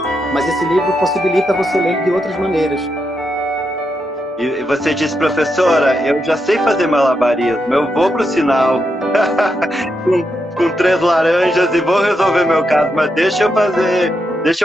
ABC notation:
X:1
M:3/4
L:1/16
Q:1/4=74
K:G
V:1 name="Flute"
b4 a2 g2 f2 e2 | g4 f4 z4 | d4 e2 d2 B4 | B4 A2 G2 B4 |
c2 d2 e2 d2 c2 z2 | e4 d2 c2 B2 A2 |]
V:2 name="Grand piano"
z12 | z12 | z4 [B,GB]4 [Gdg]4 | [Ff]6 [Ee]2 [DBd]4 |
z4 [CAc]4 [Aea]4 | [Gg]6 [Ff]2 [Ece]4 |]
V:3 name="Grand piano"
D,, D F A d f d f B,,, D G d | D,, D A d A d A d A d A D | (3G,,2 [B,D]2 [B,D]2 (3D2 [B,D]2 [B,D]2 (3[B,D]2 [B,D]2 [B,D]2 | (3B,,2 [G,B,D]2 [G,B,D]2 (3[G,B,D]2 [G,B,D]2 [G,B,D]2 (3[G,B,]2 [G,B,D]2 [G,B,D]2 |
(3A,,2 [E,C]2 [E,C]2 (3E,2 [E,C]2 [E,C]2 (3[E,C]2 [E,C]2 [E,C]2 | (3C,2 [E,A,C]2 [E,A,C]2 (3[E,A,C]2 [E,A,C]2 [E,A,C]2 (3[E,A,C]2 [E,A,C]2 [E,A,C]2 |]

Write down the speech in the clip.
Mas esse livro possibilita você ler de outras maneiras. E você disse, professora, eu já sei fazer malabarismo, eu vou para o sinal com, com três laranjas e vou resolver meu caso, mas deixa eu fazer, deixa